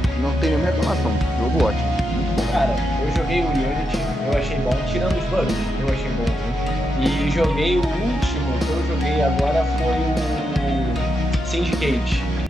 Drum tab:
RD |xxxxxxxx|xxxxxxxx|xxxxxxxx|xxxxxxxx|
TB |--x---x-|--x---x-|--x---x-|--x---x-|
SD |--o---o-|--o---o-|--o---o-|--o---o-|
BD |o--ooo--|o--ooo-o|o--ooo--|o--o-o-o|